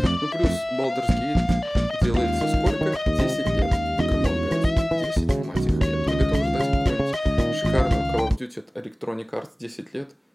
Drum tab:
CC |----------------|x---------------|----------------|----------------|
HH |----------------|-xxxx-xxxxx-xxxx|x-x-xxx-xxxxx-xx|xxxxx-xxxxx-xxxx|
SD |o--o----o-oo-o-o|r-r-r-r-r-r-r-r-|r-r-r-r-r-r-r-r-|r-r-r-r-r-r-r-r-|
BD |o--o----o-oo-o-o|o--oo--oo--oo--o|o--oo--oo--oo--o|o--oo--oo--oo--o|